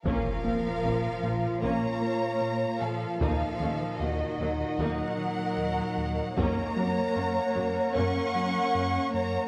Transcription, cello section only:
\new Staff \with { instrumentName = "Cello section" } { \clef bass \time 4/4 \key bes \minor \tempo 4 = 76 f2 bes4. f8 | f4 ees4 ges2 | bes2 des'4. bes8 | }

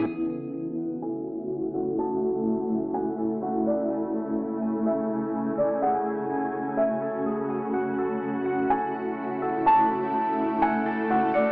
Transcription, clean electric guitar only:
\new Staff \with { instrumentName = "Clean electric guitar" } { \time 4/4 \key fis \minor \tempo 4 = 125 fis''8 a'4 fis''8 a'4. a'8 | fis'2 fis''8 a'8 fis'8 fis''8 | gis''8 a'4 gis''8 a'4. a'8 | gis'2 gis''8 a'8 gis'8 gis''8 |
fis''8 a'4 fis''8 a'4. a'8 | fis'2 fis''8 a'8 fis'8 fis''8 | }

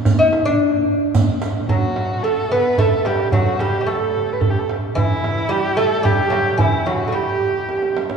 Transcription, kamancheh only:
\new Staff \with { instrumentName = "Kamancheh" } { \time 3/4 \tempo 4 = 110 r2. | fis'4 a'8 b'8 a'8 g'8 | fis'8 g'8 \tuplet 3/2 { a'4~ a'16 b'16 a'16 g'16 a'16 r8. } | e'4 g'8 a'8 g'4 |
e'8 fis'8 g'4. r8 | }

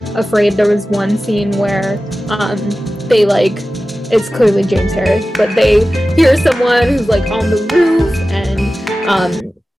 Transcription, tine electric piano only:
\new Staff \with { instrumentName = "Tine electric piano" } { \time 4/4 \key f \major \tempo 4 = 102 <c bes d' e' g'>4. <c bes d' e' a'>4 <c bes d' e' a'>4. | <c bes d' e' g'>4. <c bes d' e' a'>4 r8. <c bes d' e' g'>8. | <a c' e' g'>4. <a c' e' a'>4 <a c' e' a'>4. | <a c' e' g'>4. <a c' e' a'>4 <a c' e' g'>4. | }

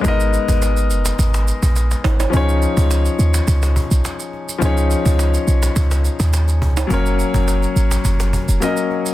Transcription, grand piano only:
\new Staff \with { instrumentName = "Grand piano" } { \time 4/4 \key cis \mixolydian \tempo 4 = 105 <gis b dis' ais' dis''>1 | <eis cis' dis' gis' cis''>1 | <eis cis' dis' gis' cis''>1 | <fis ais cis' ais' cis''>2. <fis ais cis' ais' dis''>4 | }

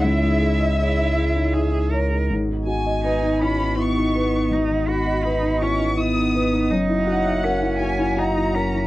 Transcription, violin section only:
\new Staff \with { instrumentName = "Violin section" } { \time 3/4 \key gis \minor \tempo 4 = 81 e''2~ e''8 r8 | r8 gis''4 b''8 cis'''4 | r8 b''4 cis'''8 dis'''4 | r8 fis''4 gis''8 ais''4 | }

